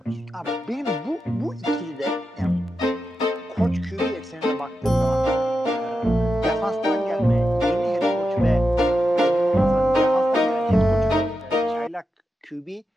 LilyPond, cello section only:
\new Staff \with { instrumentName = "Cello section" } { \clef bass \time 3/4 \key bes \major \tempo 4 = 151 bes,4 r2 | bes,4 r2 | f,4 r2 | f,4 r2 |
bes,4 r2 | bes,4 r2 | bes,4 r2 | bes,4 r2 |
g,4 r2 | ges,4 r2 | }